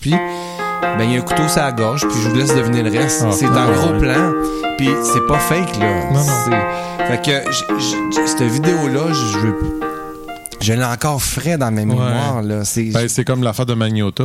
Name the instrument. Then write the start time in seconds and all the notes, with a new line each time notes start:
kora
0.12 F3
0.59 G#4
0.82 F3 C5
1.30 F3 G#4
1.78 D#5
2.02 G#2
2.25 C5
2.49 D#3 A#4
2.97 D#3
3.44 G4
3.67 D#3 A#4
4.14 D#3 G4
4.63 F5
4.86 A#2
5.09 D5
5.33 F3 C5
5.81 F3
6.28 G#4
6.51 F3 C5
6.99 F3
7.46 D#5
7.69 G#2
7.93 C5
8.16 D#3 A#4
8.63 D#3
9.10 G4
9.33 D#3 A#4
9.81 D#3 G4
10.28 F5
10.52 A#2
10.76 D5
10.99 F3 C5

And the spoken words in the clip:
Puis ben il y a un couteau sur la gorge. Puis je vous laisse deviner le reste. Ah. c'est un Ah, gros ouais. plan. Puis c'est pas fake là. Non, non. C'est fait que j- j- cette vidéo là, je je l'ai encore frais dans ma mémoire là. C'est Ben, c'est comme l'affaire de Magnota.